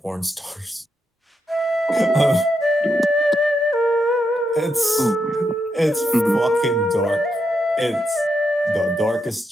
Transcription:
1.49 2.56 E5 medium
2.61 3.75 D5 medium
3.73 4.73 A#4 medium
4.73 4.84 A#4 soft
4.83 5.65 A4 medium
5.86 5.95 D5 soft
5.93 7.06 A#4 medium
7.04 7.27 D5 medium
7.04 7.09 E5 medium
7.25 7.35 F5 soft
7.34 7.89 E5 medium
7.91 8.18 E5 medium
8.17 9.29 D5 medium

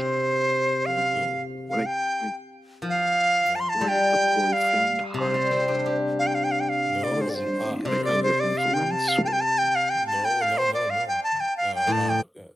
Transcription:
0.00 1.84 C3 medium
0.00 0.87 C5 medium
0.86 1.42 F5 medium
1.70 1.88 F5 medium
1.86 2.36 G5 medium
2.82 4.82 F3 soft
2.89 3.57 F5 medium
3.55 3.62 A5 medium
3.60 3.71 C6 medium
3.69 3.90 A5 medium
3.81 5.33 G3 medium
3.88 4.54 G5 medium
4.53 5.01 F5 medium
5.14 7.18 C3 medium
5.20 5.97 C5 medium
5.34 6.69 G3 soft
5.51 6.86 C4 soft
5.68 7.03 D4 soft
5.86 7.20 G4 soft
6.19 6.28 F5 medium
6.27 6.36 G5 medium
6.35 6.45 F5 medium
6.44 6.53 G5 medium
6.51 6.62 F5 medium
6.60 6.71 G5 medium
6.69 7.05 F5 medium
7.03 7.23 D5 medium
7.21 7.31 C5 medium
7.30 7.36 D5 soft
7.35 7.71 C5 medium
7.84 9.87 C3 medium
7.84 8.04 C5 medium
7.84 7.89 D5 medium
8.05 8.20 D5 medium
8.23 8.41 C5 medium
8.40 8.59 D5 medium
8.58 8.75 F5 medium
8.74 8.92 G5 medium
8.91 9.10 A5 medium
9.08 9.23 F5 medium
9.25 9.28 G5 medium
9.25 9.34 A5 medium
9.33 9.42 G5 medium
9.41 9.60 A5 medium
9.58 9.77 G5 medium
9.75 9.91 F5 medium
9.90 10.06 G5 medium
10.07 10.26 A5 medium
10.25 10.43 G5 medium
10.41 10.59 F5 medium
10.58 10.73 C5 medium
10.74 10.92 D5 medium
10.90 11.06 F5 medium
11.08 11.23 G5 medium
11.23 11.35 A5 medium
11.35 11.42 A5 medium
11.40 11.56 G5 medium
11.57 11.72 F5 medium
11.75 11.94 G5 medium
11.87 12.23 A2 medium
11.92 12.11 A5 medium
12.09 12.23 G5 medium

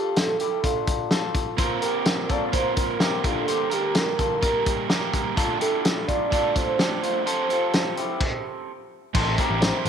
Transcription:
0.00 0.38 F4 soft
0.00 0.20 G4 medium
0.00 0.38 A4 medium
0.16 0.40 A4 medium
0.16 snare loud
0.16 closed hi-hat medium
0.40 0.65 E4 soft
0.40 0.64 G4 medium
0.40 1.08 A4 medium
0.40 closed hi-hat medium
0.64 1.09 D4 soft
0.64 1.09 F4 medium
0.64 kick medium
0.64 closed hi-hat medium
0.87 kick medium
0.87 closed hi-hat medium
1.11 1.56 F4 soft
1.11 1.56 A4 medium
1.11 snare medium
1.11 closed hi-hat medium
1.35 kick medium
1.35 closed hi-hat medium
1.57 2.52 A#3 medium
1.57 2.52 C4 medium
1.57 2.52 F4 medium
1.57 1.82 F4 medium
1.57 2.54 A#4 medium
1.57 1.82 C5 medium
1.57 kick medium
1.57 closed hi-hat medium
1.82 2.27 G4 medium
1.82 2.27 A#4 medium
1.82 2.31 A#4 medium
1.82 closed hi-hat medium
2.05 snare loud
2.05 closed hi-hat medium
2.29 2.53 F4 medium
2.29 2.53 A4 medium
2.29 2.52 D5 loud
2.29 kick medium
2.29 closed hi-hat medium
2.52 2.99 A#3 soft
2.52 2.99 C4 medium
2.52 3.00 F4 medium
2.52 2.98 F4 medium
2.52 2.98 A#4 medium
2.52 3.01 A#4 medium
2.52 2.75 C5 loud
2.52 kick medium
2.52 closed hi-hat medium
2.77 3.26 A#4 loud
2.77 kick medium
2.77 closed hi-hat medium
2.99 3.23 A#3 soft
2.99 3.23 C4 soft
2.99 3.25 C4 soft
2.99 3.23 F4 medium
2.99 3.24 G4 medium
2.99 3.25 A#4 medium
2.99 snare medium
2.99 closed hi-hat medium
3.24 3.72 G2 soft
3.24 5.35 D3 soft
3.24 3.71 G3 medium
3.24 3.70 A#3 medium
3.24 3.49 D4 medium
3.24 3.48 F4 medium
3.24 3.70 G4 medium
3.24 3.73 A4 medium
3.24 kick medium
3.24 closed hi-hat medium
3.48 3.71 G4 medium
3.48 3.72 C5 medium
3.48 closed hi-hat medium
3.70 4.40 G3 soft
3.70 4.40 A#3 soft
3.70 4.41 G4 soft
3.70 3.98 G4 medium
3.70 4.17 G4 medium
3.70 4.42 A#4 soft
3.70 4.16 A#4 medium
3.70 closed hi-hat medium
3.95 4.19 A#4 medium
3.95 snare loud
3.95 closed hi-hat medium
4.19 4.43 F4 soft
4.19 4.42 A4 medium
4.19 4.87 A#4 medium
4.19 kick medium
4.19 closed hi-hat medium
4.41 4.88 G3 medium
4.41 4.88 A#3 medium
4.41 4.89 G4 medium
4.41 4.87 G4 soft
4.41 4.87 A#4 medium
4.41 4.90 A#4 medium
4.41 kick medium
4.41 closed hi-hat medium
4.66 kick medium
4.66 closed hi-hat medium
4.89 5.36 G3 medium
4.89 5.36 A#3 medium
4.89 5.37 G4 medium
4.89 5.35 G4 medium
4.89 5.34 A#4 medium
4.89 5.37 A#4 medium
4.89 snare medium
4.89 closed hi-hat medium
5.14 kick medium
5.14 closed hi-hat medium
5.36 5.60 D3 medium
5.36 5.60 A3 medium
5.36 5.61 D4 medium
5.36 5.59 F4 medium
5.36 5.60 F4 medium
5.36 5.61 A4 medium
5.36 5.58 A4 medium
5.36 kick medium
5.36 closed hi-hat medium
5.59 6.30 D4 soft
5.59 6.05 E4 medium
5.59 6.32 F4 soft
5.59 6.05 G4 medium
5.59 6.32 A4 soft
5.59 6.05 A4 medium
5.59 closed hi-hat medium
5.85 snare loud
5.85 closed hi-hat medium
6.08 6.32 D4 medium
6.08 6.31 F4 medium
6.08 6.57 D5 loud
6.08 kick medium
6.08 closed hi-hat medium
6.30 6.78 A3 medium
6.30 6.78 D4 medium
6.30 6.76 F4 medium
6.30 6.79 F4 medium
6.30 6.76 A4 medium
6.30 6.80 A4 medium
6.30 kick medium
6.30 closed hi-hat medium
6.56 7.03 C5 loud
6.56 kick medium
6.56 closed hi-hat medium
6.78 7.25 A3 medium
6.78 7.26 D4 medium
6.78 7.02 D4 medium
6.78 7.26 F4 medium
6.78 7.02 G4 medium
6.78 7.27 A4 medium
6.78 snare medium
6.78 closed hi-hat medium
7.03 7.27 D4 medium
7.03 7.26 F4 medium
7.03 7.25 C5 medium
7.03 closed hi-hat medium
7.26 7.50 F3 medium
7.26 7.50 C4 medium
7.26 7.49 G4 medium
7.26 7.49 A4 medium
7.26 7.48 A4 medium
7.26 8.64 C5 medium
7.26 7.50 C5 medium
7.26 closed hi-hat medium
7.49 8.71 C4 soft
7.49 7.95 F4 medium
7.49 8.71 G4 soft
7.49 8.71 A4 soft
7.49 7.94 A4 medium
7.49 closed hi-hat medium
7.73 snare loud
7.73 closed hi-hat medium
7.97 8.21 E4 medium
7.97 8.21 G4 medium
7.97 closed hi-hat medium
8.21 kick medium
8.21 crash medium
9.14 9.35 A1 loud
9.14 9.50 A3 medium
9.14 9.50 C4 medium
9.14 9.49 E4 medium
9.14 9.48 G4 medium
9.14 9.39 A4 medium
9.14 9.38 C5 medium
9.14 kick loud
9.14 crash medium
9.38 9.83 G4 medium
9.38 9.83 A#4 medium
9.38 kick medium
9.38 closed hi-hat medium
9.49 9.70 A1 medium
9.49 9.74 C4 soft
9.49 9.73 E4 soft
9.49 9.72 G4 soft
9.61 9.89 C5 loud
9.61 snare loud
9.61 closed hi-hat medium
9.73 9.89 C4 soft
9.73 9.89 E4 soft
9.73 9.89 G4 medium
9.85 9.89 A1 medium
9.85 9.89 A4 medium
9.85 closed hi-hat medium

